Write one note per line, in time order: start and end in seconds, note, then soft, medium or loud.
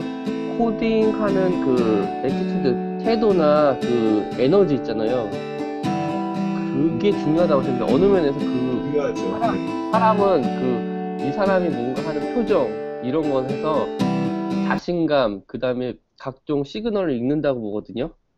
0.00 0.25 A3 soft
0.00 0.25 C4 soft
0.00 0.24 E4 soft
0.25 1.01 E3 soft
0.25 1.03 A3 medium
0.25 1.01 C4 medium
0.25 1.00 E4 medium
1.02 1.27 A3 soft
1.02 1.27 C4 soft
1.02 1.27 E4 medium
1.27 1.52 E3 medium
1.27 1.53 A3 medium
1.27 1.52 C4 medium
1.27 1.50 E4 medium
1.52 1.76 A3 soft
1.52 1.78 C4 soft
1.52 1.77 E4 soft
1.77 2.03 B2 medium
1.77 2.03 F#3 medium
1.77 2.03 A3 medium
1.77 2.02 D4 medium
1.77 2.01 F#4 medium
2.02 2.28 A3 soft
2.02 2.29 D4 soft
2.02 2.28 F#4 medium
2.28 3.05 F#3 medium
2.28 3.06 A3 soft
2.28 3.05 D4 medium
2.28 3.03 F#4 medium
3.04 3.29 A3 soft
3.04 3.30 D4 soft
3.04 3.30 F#4 soft
3.30 3.55 F#3 soft
3.30 3.56 A3 medium
3.30 3.56 D4 medium
3.30 3.54 F#4 medium
3.56 3.81 A3 soft
3.56 3.81 D4 soft
3.56 3.81 F#4 soft
3.81 4.07 D3 medium
3.81 4.07 A3 medium
3.81 4.06 D4 medium
3.81 4.05 G4 medium
4.06 4.31 A3 soft
4.06 4.32 D4 soft
4.06 4.32 G4 soft
4.31 5.32 D3 medium
4.31 5.08 A3 medium
4.31 5.08 D4 medium
4.31 5.06 G4 medium
5.07 5.32 A3 soft
5.07 5.33 D4 soft
5.07 5.33 G4 soft
5.32 5.58 D3 medium
5.32 5.59 A3 medium
5.32 5.58 D4 medium
5.32 5.57 G4 medium
5.58 5.84 A3 soft
5.58 5.84 D4 soft
5.58 5.84 G4 soft
5.83 6.10 G2 medium
5.83 6.10 D3 medium
5.83 6.10 E3 medium
5.83 6.09 G3 medium
5.83 6.08 B3 medium
5.83 6.07 E4 medium
6.08 6.33 E3 soft
6.08 6.34 G3 soft
6.08 6.35 B3 soft
6.08 6.35 E4 medium
6.34 7.13 E3 soft
6.34 7.12 G3 soft
6.34 7.11 B3 medium
6.34 7.11 E4 medium
7.11 7.36 E3 soft
7.11 7.37 G3 soft
7.11 7.37 B3 medium
7.11 7.37 E4 medium
7.37 7.63 E3 medium
7.37 7.63 G3 medium
7.37 7.62 B3 medium
7.37 7.61 E4 medium
7.63 7.87 E3 soft
7.63 7.89 G3 soft
7.63 7.89 B3 soft
7.63 7.88 E4 soft
7.88 8.14 A2 medium
7.88 8.14 E3 medium
7.88 8.14 A3 medium
7.88 8.14 C4 medium
7.88 8.12 E4 medium
8.14 8.39 A3 soft
8.14 8.39 C4 soft
8.14 8.39 E4 soft
8.39 9.16 E3 medium
8.39 9.18 A3 medium
8.39 9.16 C4 medium
8.39 9.14 E4 medium
9.16 9.42 A3 soft
9.16 9.42 C4 soft
9.16 9.41 E4 medium
9.42 9.67 E3 medium
9.42 9.68 A3 medium
9.42 9.68 C4 medium
9.42 9.66 E4 medium
9.67 9.93 A3 soft
9.67 9.94 C4 soft
9.67 9.93 E4 medium
9.93 10.18 B2 medium
9.93 10.18 F#3 medium
9.93 10.19 A3 medium
9.93 10.18 D4 medium
9.93 10.17 F#4 medium
10.18 10.42 A3 soft
10.18 10.44 D4 soft
10.18 10.43 F#4 medium
10.43 11.20 F#3 medium
10.43 11.21 A3 medium
10.43 11.20 D4 medium
10.43 11.18 F#4 medium
11.19 11.44 A3 soft
11.19 11.45 D4 soft
11.19 11.45 F#4 medium
11.45 11.71 F#3 medium
11.45 11.71 A3 medium
11.45 11.71 D4 medium
11.45 11.69 F#4 medium
11.70 11.95 A3 soft
11.70 11.96 D4 soft
11.70 11.96 F#4 soft
11.96 12.22 D3 medium
11.96 12.22 A3 medium
11.96 12.21 D4 medium
11.96 12.20 G4 medium
12.21 12.47 A3 soft
12.21 12.48 D4 soft
12.21 12.47 G4 medium
12.47 13.24 D3 medium
12.47 13.24 A3 medium
12.47 13.23 D4 medium
12.47 13.23 G4 medium
13.23 13.48 A3 soft
13.23 13.49 D4 soft
13.23 13.49 G4 medium
13.49 13.75 D3 medium
13.49 13.75 A3 medium
13.49 13.74 D4 medium
13.49 13.72 G4 medium
13.74 14.00 A3 soft
13.74 14.00 D4 soft
13.74 14.00 G4 soft
13.99 14.25 C3 medium
13.99 14.26 E3 medium
13.99 14.26 G3 medium
13.99 14.25 B3 medium
13.99 14.23 E4 loud
14.25 14.50 G3 soft
14.25 14.50 B3 soft
14.25 14.51 E4 medium
14.50 14.79 E3 medium
14.50 14.79 G3 medium
14.50 14.79 B3 medium
14.50 14.79 E4 medium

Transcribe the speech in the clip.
코딩하는 그 attitude, 태도나 그 에너지 있잖아요. 그게 중요하다고 생각해요. 어느 면에서 그 중요하죠. 사람, 네. 사람은 그, 이 사람이 뭔가 하는 표정, 이런 것에서 자신감, 그 다음에 각종 시그널을 읽는다고 보거든요.